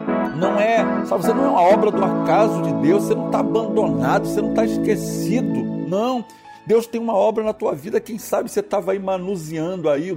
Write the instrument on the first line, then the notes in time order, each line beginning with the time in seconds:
analog polysynth
0.07 F#3 G#3 B3 E4
0.42 F#3 G#3 B3 E4
0.77 F#3 G#3 B3 E4
1.23 F#3 G#3 B3 E4
1.70 F#3 G#3 B3 E4
1.93 E3 A3 C#4 E4